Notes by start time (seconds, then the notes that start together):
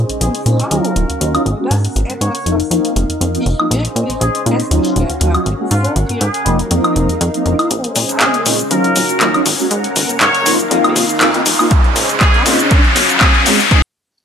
Already playing: C#4 G#4 C5 D#5
0.09 A#1, closed hi-hat
0.21 A#1 G#4, closed hi-hat
0.35 closed hi-hat
0.46 A#2 G#3 C4 C#4 D#4, closed hi-hat
0.60 closed hi-hat
0.71 D#2 F#3 C#4 D#4 F4 F#4 A#4 F5, closed hi-hat
0.85 closed hi-hat
0.96 D#1 F#3 C#4 D#4 F4, closed hi-hat
1.10 D#2, closed hi-hat
1.21 D#2 F#3 C#4 D#4 F4, closed hi-hat
1.34 F#3 C#4 D#4 F4, closed hi-hat, high woodblock
1.46 G#1 A#4 F#5, closed hi-hat
1.59 G#3 A#3 C#4 F#4
1.71 G#2, closed hi-hat
1.85 closed hi-hat
1.96 G#1, closed hi-hat
2.09 G#2, closed hi-hat
2.21 G#2 C#5, closed hi-hat
2.35 closed hi-hat
2.46 F1 F3 A#3 C4 D#4 F5, closed hi-hat
2.60 closed hi-hat
2.71 F2 F3 A#3 C4 D#4, closed hi-hat
2.85 closed hi-hat
2.96 F1 F3 A#3 C4 D#4, closed hi-hat
3.09 F2, closed hi-hat
3.21 F2 F3 A#3 C4 D#4, closed hi-hat
3.34 F3 A#3 C4 D#4, closed hi-hat
3.46 F1, closed hi-hat
3.59 F3 A#3 C4 D#4, high woodblock
3.71 A#1 C#4 G#4 C5 D#5, closed hi-hat
3.85 closed hi-hat
3.96 A#2, closed hi-hat
4.09 A#1, closed hi-hat
4.21 A#1 G#4, closed hi-hat
4.35 closed hi-hat
4.46 A#2 G#3 C4 C#4 D#4, closed hi-hat
4.60 closed hi-hat
4.71 D#2 F#3 C#4 D#4 F4 F#4 F5, closed hi-hat
4.85 closed hi-hat
4.96 D#1 F#3 C#4 D#4 F4, closed hi-hat
5.10 D#2, closed hi-hat
5.21 D#2 F#3 C#4 D#4 F4, closed hi-hat
5.34 F#3 C#4 D#4 F4, closed hi-hat, high woodblock
5.46 G#1 A#4 F#5, closed hi-hat
5.59 G#3 A#3 C#4 F#4
5.71 G#2 F4, closed hi-hat
5.84 closed hi-hat
5.96 G#1, closed hi-hat
6.09 G#2, closed hi-hat
6.21 G#2 G#4, closed hi-hat
6.34 closed hi-hat
6.46 F1 F3 A#3 C4 D#4 F5, closed hi-hat
6.59 closed hi-hat
6.71 F2 F3 A#3 C4 D#4, closed hi-hat
6.84 closed hi-hat, high woodblock
6.96 F1 F3 A#3 C4 D#4, closed hi-hat
7.09 F2, closed hi-hat
7.21 F2, closed hi-hat
7.34 F3 A#3 C4 D#4, closed hi-hat
7.46 F1 F3 A#3 C4 D#4, closed hi-hat
7.59 closed hi-hat, high woodblock
7.71 A#1 C#4 G#4 C5 D#5, closed hi-hat, riser, shaker
7.84 closed hi-hat
7.96 A#2, open hi-hat, shaker
8.09 A#1, closed hi-hat, shaker
8.20 A#1 G#4, clap, closed hi-hat, shaker
8.34 closed hi-hat
8.46 A#2 G#3 C4 C#4 D#4, open hi-hat, shaker
8.60 shaker
8.71 D#2 F#3 C#4 D#4 F4 F#4 A#4 F5, closed hi-hat, shaker
8.84 closed hi-hat
8.96 D#1 F#3 C#4 D#4 F4, open hi-hat, shaker
9.09 D#2, closed hi-hat, shaker
9.21 D#2 F#3 C#4 D#4 F4, clap, closed hi-hat, shaker
9.34 F#3 C#4 D#4 F4, closed hi-hat, high woodblock
9.46 G#1 A#4 F#5, open hi-hat, shaker
9.59 G#3 A#3 C#4 F#4, shaker
9.71 G#2, closed hi-hat, shaker
9.84 closed hi-hat
9.96 G#1, open hi-hat, shaker
10.09 G#2, closed hi-hat, shaker
10.21 G#2 C#5, clap, closed hi-hat, shaker
10.35 closed hi-hat
10.46 F1 A#3 C4 D#4 F4 F5, open hi-hat, shaker
10.60 closed hi-hat, shaker
10.71 F2 A#3 C4 D#4 F4, closed hi-hat, shaker
10.84 closed hi-hat, high woodblock
10.96 F1 A#3 C4 D#4 F4, open hi-hat, shaker
11.09 F2, closed hi-hat, shaker
11.21 F2 A#3 C4 D#4 F4, clap, closed hi-hat, shaker
11.34 A#3 C4 D#4 F4, closed hi-hat
11.46 F1, open hi-hat, shaker
11.59 A#3 C4 D#4 F4, high woodblock, shaker
11.71 A#1 C#4 G#4 C5 D#5, kick, closed hi-hat, shaker
11.84 closed hi-hat
11.96 A#2, open hi-hat, shaker
12.09 A#1, closed hi-hat, shaker
12.21 A#1 G#4, kick, clap, closed hi-hat, shaker
12.34 closed hi-hat
12.46 A#2 G#3 C4 C#4 D#4, open hi-hat, shaker
12.59 closed hi-hat, shaker
12.71 D#2 F#4 F5, kick, closed hi-hat, shaker
12.84 closed hi-hat
12.96 D#1, open hi-hat, shaker
13.09 D#2, closed hi-hat, shaker
13.21 D#2 G#4, kick, clap, closed hi-hat, shaker
13.34 closed hi-hat, high woodblock
13.46 G#1 G#3 C4 C#4 D#4 A#4 F#5, open hi-hat, shaker
13.60 shaker
13.71 G#2 G#3 C4 C#4 D#4 G#4, kick, closed hi-hat, shaker